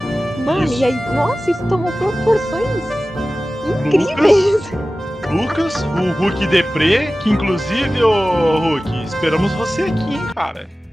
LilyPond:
<<
  \new Staff \with { instrumentName = "Bandoneon" } { \time 4/4 \key g \minor \tempo 4 = 116 d''4 r8 f''4. r8 c''8~ | c''4. d''8 c''4. bes'8~ | bes'4 r8 c''8 d''4 bes'8 c''8~ | c''4. d''8 ees''16 d''16 c''4 a'8~ |
a'4 r8 c''4. r8 bes'8 | }
  \new Staff \with { instrumentName = "Grand piano" } { \clef bass \time 4/4 \key g \minor <bes,, bes, d g bes f'>8 r8 <bes,, bes, d g bes f'>8 r8 <bes,, bes, d g bes f'>8 r8 <bes,, bes, d g bes f'>8 r32 b,,32 c,32 cis,32 | <d, d a c' fis'>8 r8 <a,, a, d a c' fis'>8 r8 <d, d a c' fis'>8 r8 <a,, a, d a c' fis'>8 r32 e,32 f,32 fis,32 | <g,, g, d a bes g'>8 r8 <d, d a bes g'>8 r8 <g,, g, d a bes g'>8 r8 <d, d a bes g'>8 r32 a,,32 bes,,32 b,,32 | <c, c ees g c' g'>8 r8 <g,, g, ees g c' g'>8 r8 <c, c ees g c' g'>8 r8 <g,, g, ees g c' g'>8 r8 |
<d, d fis a fis'>8 r8 <a,, a, d fis a fis'>8 r8 <d, d fis a fis'>8 r8 <a,, a, d fis a fis'>8 r8 | }
  \new Staff \with { instrumentName = "Double bass" } { \clef bass \time 4/4 \key g \minor bes,,8 r8 bes,,8 r8 bes,,8 r8 bes,,8 c,8 | d,8 r8 a,,8 r8 d,8 r8 a,,8 f,,8 | g,,8 r8 d,8 r8 g,,8 r8 d,8 bes,,8 | c,8 r8 g,,8 r8 c,8 r8 g,,8 r8 |
d,8 r8 a,,8 r8 d,8 r8 a,,8 r8 | }
>>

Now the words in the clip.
Mano, Isso. e aí, nossa, isso tomou proporções incríveis. Lucas, o Hulk Depré, que inclusive, ô Hulk, esperamos você aqui, hein, cara.